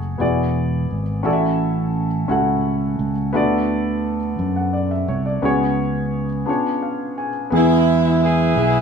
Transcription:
Already playing: fingered electric bass F#1, grand piano A3 E4 F#4 G#4 C#5
0.18 fingered electric bass E1, grand piano E3 B3 E4 F#4 G#4 D5
0.91 fingered electric bass G#1
1.23 fingered electric bass A1, grand piano A2 C#4 E4 F#4 A4 D5
1.33 grand piano E5
2.28 fingered electric bass C#2, grand piano C#4 E4 F#4 A4 F#5
2.99 fingered electric bass C#2
3.33 fingered electric bass D2, grand piano D3 B3 E4 F#4 A4 D5
4.39 fingered electric bass F#2
4.56 grand piano F#5
4.73 grand piano D5
4.91 grand piano E5
5.08 fingered electric bass C2, grand piano C#5
5.26 grand piano D5
5.42 fingered electric bass C#2, grand piano C#3 B3 C#4 F#4 G#4 C#5
6.46 grand piano C#3 B3 D4 F4 G#4 C#5
6.82 grand piano F5
7.18 grand piano G#5
7.50 fingered electric bass E2, grand piano E3 B3 E4 G#4, saxophone section G#3 B3 E4
8.22 saxophone section B3 E4 G#4
8.54 fingered electric bass B1, grand piano B3 E4 G#4

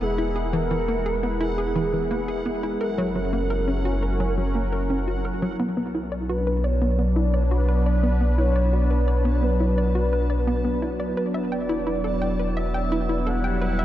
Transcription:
Already playing: sub bass E1, analog synth pad G#3 B3 E4 G#4, synth texture F#5
0.01 synth arpeggio sound B3, analog synth lead G#4
0.18 synth arpeggio sound E4
0.36 synth arpeggio sound G#4
0.53 synth arpeggio sound E3, analog synth lead A#4
0.71 synth arpeggio sound E3
0.88 synth arpeggio sound A#3
1.06 synth arpeggio sound G#4
1.23 synth arpeggio sound B3, analog synth lead B4
1.41 synth arpeggio sound E4, analog synth lead G#4
1.58 synth arpeggio sound G#4
1.76 synth arpeggio sound E3
1.93 synth arpeggio sound E3
2.11 synth arpeggio sound A#3
2.28 synth arpeggio sound G#4
2.46 synth arpeggio sound B3
2.63 synth arpeggio sound E4
2.80 sub bass F#1, analog synth pad F#3, analog synth lead A#4, synth arpeggio sound A#4
2.98 synth arpeggio sound F#3
3.05 analog synth pad C#4
3.16 synth arpeggio sound F#3
3.33 synth arpeggio sound A#3
3.50 synth arpeggio sound A#4
3.68 synth arpeggio sound C#4
3.85 synth arpeggio sound F#4
4.03 synth arpeggio sound A#4, analog synth pad A#4
4.20 synth arpeggio sound F#3
4.38 synth arpeggio sound F#3
4.55 synth arpeggio sound A#3
4.72 synth arpeggio sound A#4
4.90 synth arpeggio sound C#4
5.08 synth arpeggio sound F#4
5.25 synth arpeggio sound A#4
5.42 synth arpeggio sound F#3
5.59 sub bass B1, synth arpeggio sound B3, synth texture A5
5.77 synth arpeggio sound B3
5.95 synth arpeggio sound E4
6.09 analog synth pad D4, synth arpeggio sound D5
6.29 analog synth pad B3, synth arpeggio sound F#4, analog synth lead B4
6.34 analog synth pad B4
6.47 synth arpeggio sound B4
6.64 analog synth lead C#5, synth arpeggio sound D5
6.82 synth arpeggio sound B3
6.99 synth arpeggio sound B3, analog synth lead D5
7.16 synth arpeggio sound E4
7.33 analog synth lead C#5, synth arpeggio sound D5
7.51 synth arpeggio sound F#4
7.68 synth arpeggio sound B4, analog synth lead D5
7.86 synth arpeggio sound D5
8.03 synth arpeggio sound B3
8.21 synth arpeggio sound B3
8.38 synth arpeggio sound E4, analog synth lead C#5
8.56 synth arpeggio sound D5
8.73 synth arpeggio sound F#4, analog synth lead D5
8.91 synth arpeggio sound B4
9.08 analog synth lead C#5, synth arpeggio sound D5
9.25 synth arpeggio sound B3
9.43 synth arpeggio sound B3, analog synth lead B4
9.60 synth arpeggio sound E4
9.78 synth arpeggio sound D5
9.95 synth arpeggio sound F#4
10.13 synth arpeggio sound B4
10.30 synth arpeggio sound D5
10.47 synth arpeggio sound B3
10.64 synth arpeggio sound B3
10.82 synth arpeggio sound E4
11.00 synth arpeggio sound D5
11.17 sub bass E1, synth arpeggio sound B4
11.34 synth arpeggio sound E5
11.52 analog synth lead D5, synth arpeggio sound G5
11.69 synth arpeggio sound E4
11.87 synth arpeggio sound E4
12.04 analog synth pad E4, synth arpeggio sound A4
12.22 synth arpeggio sound G5
12.39 synth arpeggio sound B4
12.57 synth arpeggio sound E5, analog synth lead E5
12.74 synth arpeggio sound G5
12.92 synth arpeggio sound E4
13.09 analog synth pad G3, synth arpeggio sound E4
13.27 synth arpeggio sound A4, analog synth lead F#5
13.44 synth arpeggio sound G5
13.62 synth arpeggio sound B4
13.79 synth arpeggio sound E5

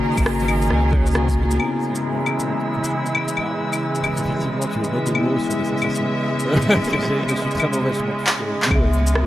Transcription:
Already playing: tine electric piano C#3 A#3 F#4, string section D#3 D#4 G#4 A#4, synth texture C#4 C#5
0.17 sub bass G#1, kick, claves, shaker
0.26 cross-stick
0.40 shaker
0.48 claves, shaker
0.62 shaker
0.71 sub bass C#2, cross-stick
0.93 kick
1.06 shaker
1.13 tine electric piano C#3 A#3 F#4, cross-stick
1.29 kick, shaker
1.51 shaker
1.56 tine electric piano C#3 B3, string section C#3, synth texture E3 E6
1.60 claves
1.85 string section E4
1.90 string section G#3
1.95 shaker
2.26 claves, shaker
2.40 shaker
2.84 shaker
3.06 shaker
3.15 claves
3.28 shaker
3.37 claves
3.73 claves, shaker
3.95 shaker
4.04 claves, shaker
4.17 shaker
4.62 shaker
4.84 shaker
4.92 string section E5
5.06 shaker
5.11 tine electric piano C#3 B3, claves
5.19 tine electric piano E4
5.51 shaker
5.82 claves, shaker
5.95 shaker
6.40 shaker
6.62 shaker
6.71 claves
6.84 shaker
6.93 claves
7.29 claves, shaker
7.51 shaker
7.60 claves, shaker
7.73 shaker
8.27 clap
8.62 clap
8.67 sub bass C#2, tine electric piano C#3 B3, kick, claves
8.75 tine electric piano E5
8.93 cabasa
9.07 shaker
9.15 string section E4, cross-stick

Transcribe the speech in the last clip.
Exactement. C'est ouais. intéressant ce que tu dis parce que je me rends compte, comme souvent quand tu parles, euh, qu'effectivement tu mets des mots sur des sensations. euh, que je suis très mauvais justement tout ce qui est audio et du coup